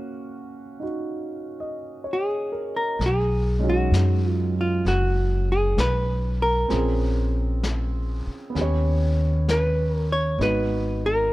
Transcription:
0.00 2.96 A#3 soft
0.00 2.98 C#4 soft
0.00 0.81 F#4 soft
0.00 2.05 F#4 medium
0.00 3.00 F5 soft
0.80 2.98 D#4 soft
0.80 2.99 F#4 soft
1.60 2.25 D#5 soft
2.04 2.79 C#5 soft
2.13 2.75 G#4 medium
2.52 3.18 A#4 soft
2.77 3.03 A#4 medium
2.99 3.88 B1 medium
2.99 brush sweep soft
2.99 snare soft
3.06 3.68 G#4 medium
3.59 6.68 G#3 soft
3.59 6.68 C#4 soft
3.59 6.70 D#4 soft
3.64 6.70 F#3 medium
3.69 4.27 F#4 medium
3.91 4.80 F#2 medium
3.91 brush sweep soft
3.91 snare soft
3.91 hi-hat pedal soft
4.27 4.55 F4 medium
4.61 4.85 F4 medium
4.85 5.73 F#1 medium
4.85 5.52 F#4 medium
4.85 brush sweep soft
4.85 snare soft
5.52 5.80 G#4 medium
5.77 6.65 B1 medium
5.77 6.42 B4 medium
5.77 brush sweep soft
5.77 snare soft
5.77 hi-hat pedal soft
6.42 9.58 A#4 medium
6.68 8.23 A#1 medium
6.68 8.54 C4 soft
6.68 8.53 C#4 soft
6.68 8.55 F4 soft
6.68 8.55 G#4 soft
6.68 brush sweep soft
6.68 snare soft
7.63 brush sweep soft
7.63 snare soft
7.63 hi-hat pedal soft
8.27 muted upright bass stroke soft
8.50 10.38 B3 soft
8.55 10.36 D#2 medium
8.55 10.40 C#4 soft
8.55 10.42 G4 soft
8.55 brush sweep soft
8.55 snare soft
8.61 10.43 C#5 soft
9.48 9.95 B4 medium
9.48 brush sweep soft
9.48 snare soft
9.48 hi-hat pedal soft
9.95 10.09 A#4 medium
10.12 10.42 C#5 medium
10.39 11.32 G#1 medium
10.39 11.32 B3 soft
10.39 11.32 D#4 soft
10.39 11.32 F#4 soft
10.39 brush sweep soft
10.39 snare soft
10.43 11.06 B4 medium
11.06 11.32 A#4 medium

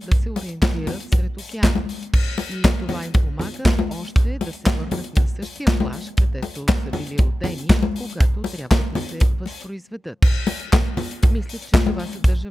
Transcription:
0.01 closed hi-hat soft
0.11 kick loud
0.11 closed hi-hat medium
0.36 open hi-hat medium
0.36 muted conga medium
0.49 closed hi-hat soft
0.62 kick loud
0.62 snare loud
0.62 clap medium
0.62 closed hi-hat medium
0.62 high conga medium
0.87 open hi-hat medium
0.87 muted conga medium
0.87 low conga medium
1.00 closed hi-hat soft
1.12 kick loud
1.12 closed hi-hat medium
1.12 muted conga soft
1.38 open hi-hat medium
1.52 closed hi-hat soft
1.63 kick loud
1.63 snare loud
1.63 clap loud
1.63 closed hi-hat medium
1.63 high conga medium
1.75 high conga medium
1.89 open hi-hat medium
2.03 closed hi-hat soft
2.14 kick loud
2.14 crash loud
2.38 open hi-hat medium
2.38 muted conga medium
2.51 closed hi-hat soft
2.64 kick loud
2.64 snare loud
2.64 clap medium
2.64 closed hi-hat medium
2.64 high conga medium
2.89 open hi-hat medium
2.89 muted conga medium
2.89 low conga medium
3.03 closed hi-hat soft
3.14 kick loud
3.14 closed hi-hat medium
3.14 muted conga soft
3.39 open hi-hat medium
3.39 low conga medium
3.54 closed hi-hat soft
3.65 kick loud
3.65 snare loud
3.65 clap medium
3.65 closed hi-hat medium
3.65 high conga medium
3.79 high conga medium
3.91 open hi-hat medium
4.05 closed hi-hat soft
4.16 kick loud
4.16 closed hi-hat medium
4.41 open hi-hat medium
4.41 muted conga medium
4.53 closed hi-hat soft
4.66 kick loud
4.66 snare loud
4.66 clap medium
4.66 closed hi-hat medium
4.66 high conga medium
4.91 open hi-hat medium
4.91 muted conga medium
4.91 low conga medium
5.04 closed hi-hat soft
5.16 kick loud
5.16 closed hi-hat medium
5.16 muted conga soft
5.42 open hi-hat medium
5.42 muted conga soft
5.56 closed hi-hat soft
5.67 kick loud
5.67 snare loud
5.67 clap medium
5.67 closed hi-hat medium
5.67 high conga medium
5.80 high conga medium
5.93 open hi-hat medium
6.07 closed hi-hat soft
6.17 kick loud
6.17 closed hi-hat medium
6.43 open hi-hat medium
6.43 muted conga medium
6.55 closed hi-hat soft
6.68 kick loud
6.68 snare loud
6.68 clap medium
6.68 closed hi-hat medium
6.68 high conga medium
6.93 open hi-hat medium
6.93 muted conga medium
6.93 low conga medium
7.07 closed hi-hat soft
7.18 kick loud
7.18 closed hi-hat medium
7.18 muted conga soft
7.44 open hi-hat medium
7.44 muted conga soft
7.44 low conga medium
7.58 closed hi-hat soft
7.69 kick loud
7.69 snare loud
7.69 clap loud
7.69 closed hi-hat medium
7.69 high conga medium
7.83 high conga medium
7.96 open hi-hat medium
8.10 closed hi-hat soft
8.20 kick loud
8.20 closed hi-hat medium
8.44 open hi-hat medium
8.44 muted conga medium
8.59 closed hi-hat soft
8.71 kick loud
8.71 snare loud
8.71 clap medium
8.71 closed hi-hat medium
8.71 high conga medium
8.95 open hi-hat medium
8.95 muted conga soft
8.95 low conga medium
9.09 closed hi-hat medium
9.20 kick loud
9.20 closed hi-hat medium
9.20 muted conga soft
9.46 open hi-hat medium
9.46 muted conga soft
9.61 closed hi-hat soft
10.22 kick loud
10.22 crash loud
10.47 open hi-hat medium
10.47 muted conga medium
10.60 closed hi-hat soft
10.72 kick loud
10.72 snare loud
10.72 clap medium
10.72 closed hi-hat medium
10.72 high conga medium
10.97 open hi-hat medium
10.97 muted conga medium
10.97 low conga medium
11.11 closed hi-hat medium
11.23 kick loud
11.23 closed hi-hat medium
11.23 muted conga soft
11.49 open hi-hat medium
11.62 closed hi-hat soft
11.74 kick loud
11.74 snare loud
11.74 clap loud
11.74 closed hi-hat medium
11.74 high conga medium
11.86 high conga medium
11.99 open hi-hat medium
12.13 closed hi-hat soft
12.24 kick loud
12.24 closed hi-hat medium

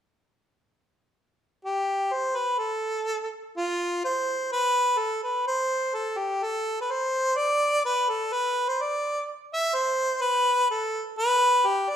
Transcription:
1.65 2.14 G4 medium
2.13 2.38 C5 medium
2.36 2.60 B4 medium
2.58 3.31 A4 medium
3.56 4.00 F4 medium
4.05 4.48 C5 medium
4.52 4.99 B4 medium
4.98 5.22 A4 medium
5.23 5.45 B4 medium
5.47 5.96 C5 medium
5.95 6.19 A4 medium
6.18 6.45 G4 medium
6.43 6.78 A4 medium
6.81 6.93 B4 medium
6.91 7.39 C5 medium
7.37 7.84 D5 loud
7.85 8.11 B4 medium
8.09 8.35 A4 medium
8.33 8.70 B4 loud
8.68 8.83 C5 medium
8.82 9.28 D5 medium
9.53 9.76 E5 medium
9.75 10.23 C5 medium
10.21 10.69 B4 loud
10.71 11.03 A4 medium
11.18 11.69 B4 loud
11.67 11.92 G4 medium
11.90 11.95 D5 medium

